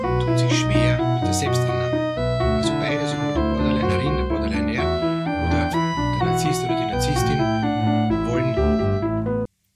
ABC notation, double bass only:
X:1
M:5/4
L:1/16
Q:1/4=127
K:Em
V:1 name="Double bass" clef=bass
B,,,2 B,,3 B,,,3 B,,2 F,, z B,,2 z4 B,,, z | D,,2 D,3 D,2 z D,, z D,, z F,,2 C,,2 D,,4 | E,,2 E,3 E,,3 E,2 B,,, z E,2 z4 B,,, z | A,,,2 A,,3 A,,2 z A,,, z A,,, z D,,2 G,,,2 A,,,4 |]